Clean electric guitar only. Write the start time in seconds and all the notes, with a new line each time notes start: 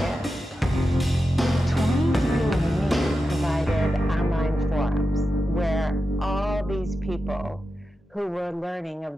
Already playing: G2 D3
0.24 G2 D3
0.62 F2 C3 F3
1.00 F2 C3
1.38 F2 C3
1.76 F2 C3 F3
2.14 D3 F#3 A3
2.53 D3 F#3
2.91 D3 F#3
3.29 D3 F#3
3.67 G2 D3 G3 A#3 D4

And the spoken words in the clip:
in. 23andMe provided online forums where all these people who were learning of